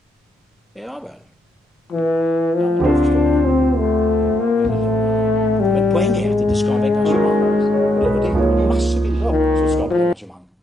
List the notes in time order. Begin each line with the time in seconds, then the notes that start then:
1.93 E3
2.54 F3
2.79 D2 D3 C4 G4
2.83 D4 F4 C5
3.47 C4
3.77 A3
4.33 muted upright bass stroke
4.39 A#3
4.64 A1
4.69 A3
5.60 G3
6.21 G#3
6.48 G#1
7.05 D#3 G#3
7.10 C#4 F#4
7.16 A#4
7.42 D#5
7.74 C#5
8.01 B1 B4
8.32 C#2 F3
8.36 A#3 D#4 G#4 C#5
9.31 D#3
9.85 muted upright bass stroke
9.91 F3